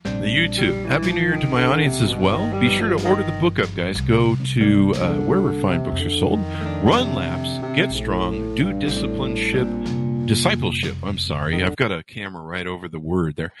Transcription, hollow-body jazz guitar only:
0.05 G3 C4 D4
2.65 F3 B3 D#4
4.61 G3 A#3
6.55 D#3
6.61 A3
6.66 D4
8.86 G3
8.91 C4
8.96 D4
9.53 G3 C4 D4

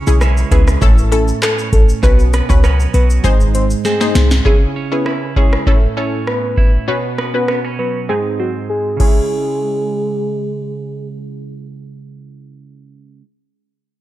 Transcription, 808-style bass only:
0.07 B1
0.51 C#2
0.82 A1
1.73 A1
2.03 B1
2.50 C#2
2.94 B1
3.24 G#1
4.15 C2

